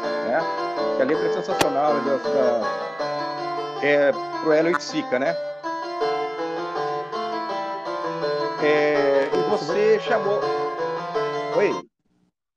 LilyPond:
<<
  \new Staff \with { instrumentName = "Harpsichord" } { \time 4/4 \key d \minor \tempo 4 = 81 << { f''2 e''4 d''16 cis''16 d''16 e''16 | d''2.~ d''8 r8 | f''2 e''8 d''4. | e''4 cis''4 d''4 e''16 f''16 d''16 c''16 | } \\ { d'8 e'16 f'16 d'8 a'8 g'8 f'16 e'16 d'8 cis'8 | d'16 e'16 f'16 a'16 g'8 f'16 e'16 d'8 c'8 d'8 e'16 f'16 | a'4 g'8 f'16 e'4~ e'16 d'16 e'16 f'16 g'16 | a'16 bes'16 a'16 g'4~ g'16 f'4 a'8 bes'8 | } >> }
  \new Staff \with { instrumentName = "Harpsichord" } { \clef bass \time 4/4 \key d \minor f,8 g,8 a,8 f,8 g,8 bes,8 a,8 g,8 | d2.~ d8 r8 | d8 e16 f16 d8 a8 g8 f16 e16 d8 c8 | cis8 d8 e8 d16 cis16 d8 e16 f16 d4 | }
>>